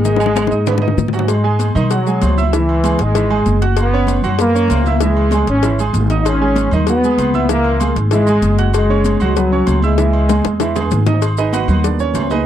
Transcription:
Already playing: upright bass G#1, trombone section G#3
0.05 grand piano D#3 D#4 D#5, high bongo, high conga, maracas
0.16 grand piano G#3 G#4, high bongo, high timbale
0.20 grand piano G#5, maracas
0.26 high bongo
0.36 high bongo, high conga, high timbale, maracas
0.47 upright bass G#2, grand piano D#4 D#5, high bongo
0.51 grand piano D#6, high conga, maracas
0.66 grand piano B3 B4 B5, low bongo, high conga, high timbale, maracas
0.78 grand piano D#4 D#5, low bongo
0.82 grand piano D#6, high conga, high timbale
0.88 low bongo
0.97 upright bass G#2, low bongo, high conga, maracas
1.08 low bongo
1.13 grand piano F#3 F#4 F#5, high conga, low timbale, maracas
1.19 low bongo
1.28 trombone section G#3, cowbell, high conga, low agogo, maracas
1.44 grand piano G#3 G#4 G#5, high conga
1.59 cowbell, high conga, low agogo, maracas
1.75 upright bass B2, grand piano D#3 D#4 D#5, high conga, low conga, low agogo, maracas
1.90 grand piano F#3 F#4 F#5, trombone section F#3, cowbell, high conga, maracas
2.06 grand piano G#3 G#4 G#5, high conga, maracas
2.21 upright bass C#2, cowbell, high conga, low timbale, low agogo, maracas
2.37 grand piano E4 E5 E6, high conga, low agogo, maracas
2.47 trombone section F#3
2.53 grand piano E3 E4 E5, trombone section E3, cowbell, high conga, maracas
2.69 low agogo
2.84 grand piano G#3 G#4 G#5, cowbell, high conga, low agogo, maracas
2.99 upright bass G#1, trombone section G#3, cowbell, high conga, maracas
3.14 grand piano E3 E4 E5, cowbell, high conga, low agogo, maracas
3.30 grand piano G#3 G#4 G#5, high conga, low agogo
3.46 upright bass F#1, cowbell, high conga, maracas
3.61 grand piano F#4 F#5 F#6, cowbell, high conga, maracas
3.77 trombone section B3, cowbell, low agogo, maracas
3.92 grand piano C#4 C#5 C#6, high conga
4.07 cowbell, high conga, low agogo, maracas
4.22 upright bass F#2, grand piano F#3 F#4 F#5, high conga, low conga, low agogo, maracas
4.39 trombone section A#3, grand piano B3 B4 B5, cowbell, maracas
4.53 grand piano C#4 C#5 C#6, high conga, maracas
4.68 upright bass C#2, cowbell, high conga, low timbale, low agogo, maracas
4.84 grand piano E4 E5 E6, high conga, low agogo, maracas
5.00 grand piano E3 E4 E5, trombone section G#3, cowbell, high conga, maracas
5.15 high conga, low agogo
5.31 grand piano G#3 G#4 G#5, cowbell, high conga, low agogo, maracas
5.47 upright bass G#1, trombone section C#4, cowbell, high conga, maracas
5.63 grand piano E3 E4 E5, cowbell, high conga, low agogo, maracas
5.78 grand piano G#3 G#4 G#5, high conga, low agogo, maracas
5.93 upright bass G#1, cowbell, high conga, maracas
6.09 grand piano D#4 D#5 D#6, cowbell, high conga, maracas
6.20 trombone section D#4
6.25 trombone section C#4, cowbell, low agogo, maracas
6.40 grand piano G#3 G#4 G#5, high conga
6.56 cowbell, high conga, low agogo, maracas
6.71 upright bass D#2, grand piano D#3 D#4 D#5, high conga, low conga, low agogo, maracas
6.87 grand piano F#3 F#4 F#5, trombone section B3, cowbell, high conga, low conga, maracas
7.03 grand piano G#3 G#4 G#5, high conga, maracas
7.18 upright bass C#2, cowbell, high conga, low agogo, maracas
7.34 grand piano E4 E5 E6, high conga, low agogo, maracas
7.49 grand piano E3 E4 E5, trombone section A#3, cowbell, maracas
7.64 high conga, low agogo
7.80 grand piano G#3 G#4 G#5, cowbell, high conga, low agogo, maracas
7.96 upright bass G#1, cowbell, maracas
8.11 grand piano E3 E4 E5, trombone section G#3, cowbell, low agogo, maracas
8.27 grand piano G#3 G#4 G#5, high conga, low agogo, maracas
8.42 upright bass F#1, cowbell, high conga, maracas
8.58 grand piano F#4 F#5 F#6, cowbell, high conga, maracas
8.74 trombone section G#3, cowbell, low agogo, maracas
8.89 grand piano C#4 C#5 C#6, high conga
9.04 cowbell, high conga, low agogo, maracas
9.20 upright bass C#2, grand piano F#3 F#4 F#5, high conga, low conga, low agogo, maracas
9.36 trombone section F#3, grand piano B3 B4 B5, cowbell, high conga, low conga, maracas
9.52 grand piano C#4 C#5 C#6, high conga
9.67 upright bass C#2, cowbell, high conga, low agogo, maracas
9.82 trombone section G#3, grand piano E4 E5 E6, high conga, low agogo, maracas
9.98 grand piano E3 E4 E5, cowbell, high conga, maracas
10.13 high conga, low agogo
10.28 grand piano G#3 G#4 G#5, cowbell, high bongo, high conga, low agogo, maracas
10.44 upright bass E2, cowbell, high bongo, high conga, maracas
10.60 grand piano E3 E4 E5, cowbell, high bongo, low agogo, maracas
10.75 grand piano G#3 G#4 G#5, low bongo, high conga, high timbale, low agogo, maracas
10.91 upright bass G#1, cowbell, low bongo, high conga, maracas
11.06 grand piano D#4 D#5 D#6, cowbell, low bongo, high conga, low timbale, maracas
11.22 cowbell, low agogo, maracas
11.37 grand piano D#4 G#4 B4 D#5, high conga, maracas
11.53 grand piano F#4 B4 D#5 F#5, cowbell, high conga, low agogo, maracas
11.68 upright bass D#2, grand piano F#3 A#3 B3, high conga, low conga, low agogo, maracas
11.84 grand piano D4 D5, cowbell, high conga, maracas
11.99 grand piano C#4 C#5, high conga, maracas
12.14 upright bass C#2, cowbell, high conga, low timbale, low agogo, maracas
12.30 grand piano D#4 G#4 B4 D#5, high conga, low agogo, maracas

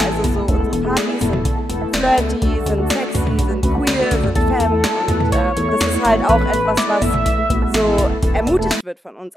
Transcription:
Already playing: analog synth lead A4
0.00 analog synth bass A1, synth arpeggio sound E5, snare, closed hi-hat
0.12 analog polysynth A3 B3 E4 A4, synth arpeggio sound A4
0.24 analog synth bass F#1, synth arpeggio sound B3, kick, closed hi-hat
0.36 synth arpeggio sound A3
0.48 analog synth bass E1, synth arpeggio sound D3, analog polysynth A3 B3 E4 A4, kick, closed hi-hat
0.60 synth arpeggio sound A3
0.73 analog synth bass E1, synth arpeggio sound B3, closed hi-hat
0.85 analog polysynth A3 B3 E4 G#4, synth arpeggio sound E4
0.97 synth arpeggio sound D5, snare, closed hi-hat
1.09 synth arpeggio sound E4
1.21 analog synth bass E1, analog polysynth A3 B3 E4 A4, synth arpeggio sound B3, closed hi-hat, mid tom
1.33 synth arpeggio sound A3, mid tom
1.45 synth arpeggio sound D3, kick, closed hi-hat
1.57 synth arpeggio sound A3
1.69 analog synth bass E1, analog polysynth A3 B3 E4 A4, synth arpeggio sound B3, closed hi-hat
1.81 synth arpeggio sound E4
1.93 analog synth bass E1, synth arpeggio sound D5, snare, closed hi-hat
2.06 analog polysynth A3 B3 E4 A4, synth arpeggio sound E4
2.18 analog synth bass C#2, synth arpeggio sound B3, closed hi-hat
2.30 synth arpeggio sound A3
2.42 analog synth bass D2, synth arpeggio sound D3, analog polysynth A3 D4 F#4 A4, kick, closed hi-hat
2.54 synth arpeggio sound A3
2.66 analog synth bass D2, synth arpeggio sound C#4, closed hi-hat
2.78 analog polysynth A3 D4 F#4 A4, synth arpeggio sound F#4
2.90 synth arpeggio sound D5, snare, closed hi-hat
3.02 synth arpeggio sound F#4
3.14 analog synth bass D2, analog polysynth A3 D4 F#4 B4, synth arpeggio sound C#4, closed hi-hat, mid tom
3.27 synth arpeggio sound A3, mid tom
3.39 synth arpeggio sound D3, kick, closed hi-hat
3.51 synth arpeggio sound A3
3.63 analog synth bass D2, analog polysynth A3 D4 F#4 B4, synth arpeggio sound C#4, kick, closed hi-hat
3.75 synth arpeggio sound F#4
3.87 analog synth bass D2, synth arpeggio sound D5, snare, closed hi-hat
3.99 analog polysynth A3 D4 F#4 A4, synth arpeggio sound F#4
4.11 analog synth bass D2, synth arpeggio sound C#4, kick, closed hi-hat
4.23 synth arpeggio sound A3, mid tom
4.35 analog synth bass E2, synth arpeggio sound D3, analog polysynth A3 B3 E4 A4, analog synth lead A4, kick, closed hi-hat
4.48 synth arpeggio sound A3
4.60 analog synth bass E2, synth arpeggio sound B3, closed hi-hat
4.72 analog polysynth A3 B3 E4 A4, synth arpeggio sound E4
4.84 synth arpeggio sound D5, snare, closed hi-hat
4.96 synth arpeggio sound E4
5.08 analog synth bass E2, analog polysynth A3 B3 E4 B4, synth arpeggio sound B3, closed hi-hat, mid tom
5.20 synth arpeggio sound A3, mid tom
5.32 synth arpeggio sound D3, analog synth lead C#5, kick, closed hi-hat
5.44 synth arpeggio sound A3
5.56 analog synth bass E2, analog polysynth A3 B3 E4 A4, synth arpeggio sound B3, closed hi-hat
5.69 synth arpeggio sound E4
5.80 analog synth bass E2, synth arpeggio sound D5, snare, closed hi-hat
5.93 analog polysynth A3 B3 E4 F#4, synth arpeggio sound E4
6.05 analog synth bass G#1, synth arpeggio sound B3, closed hi-hat
6.17 synth arpeggio sound A3
6.29 analog synth bass A1, synth arpeggio sound E3, analog polysynth A3 B3 E4 A4, analog synth lead B4, kick, closed hi-hat
6.41 synth arpeggio sound A3
6.53 analog synth bass A1, synth arpeggio sound B3, closed hi-hat
6.65 analog polysynth A3 B3 E4 A4, synth arpeggio sound A4
6.77 analog synth lead D5, synth arpeggio sound E5, snare, closed hi-hat
6.90 synth arpeggio sound A4
7.02 analog synth bass A1, analog polysynth A3 B3 E4 A4, synth arpeggio sound B3, analog synth lead E5, closed hi-hat, mid tom
7.14 synth arpeggio sound A3, mid tom
7.26 synth arpeggio sound E3, kick, closed hi-hat
7.38 synth arpeggio sound A3
7.50 analog synth bass A1, analog polysynth A3 B3 E4 F#4, synth arpeggio sound B3, kick, closed hi-hat
7.62 synth arpeggio sound A4
7.74 analog synth bass A1, synth arpeggio sound E5, snare, closed hi-hat
7.86 analog polysynth A3 B3 E4 A4, synth arpeggio sound A4
7.98 analog synth bass F#1, synth arpeggio sound B3, kick, closed hi-hat
8.11 synth arpeggio sound A3
8.23 analog synth bass E1, synth arpeggio sound E3, analog polysynth A3 B3 E4 A4, kick, closed hi-hat
8.35 synth arpeggio sound B3
8.47 analog synth bass E1, synth arpeggio sound D4, closed hi-hat
8.59 analog polysynth A3 B3 E4 A4, synth arpeggio sound A4
8.71 synth arpeggio sound E5, snare, closed hi-hat

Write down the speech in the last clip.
Also so unsere Partys sind flirty, sind sexy, sind queer, sind femme und ähm, das ist halt auch etwas, was so ermutigt wird von uns.